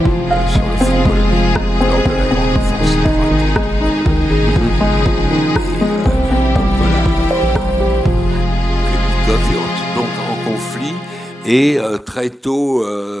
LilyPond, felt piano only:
\new Staff \with { instrumentName = "Felt piano" } { \clef bass \time 4/4 \key f \minor \tempo 4 = 120 f8 f''8 aes8 c'8 aes8 f8 aes8 c'8 | c'8 c'8 aes8 ees8 ees'8 ees8 aes8 ees'8 | ees8 aes'8 f8 aes8 f8 ees8 f8 aes8 | c'8 c'8 g8 e8 e'8 c''8 g8 g'8 |
f8 r2. r8 | r1 | }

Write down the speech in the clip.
sur le front polonais lors de la grande offensive ratée contre les mhm. Polonais. Et donc voilà, Klemnikov est donc en conflit et très tôt,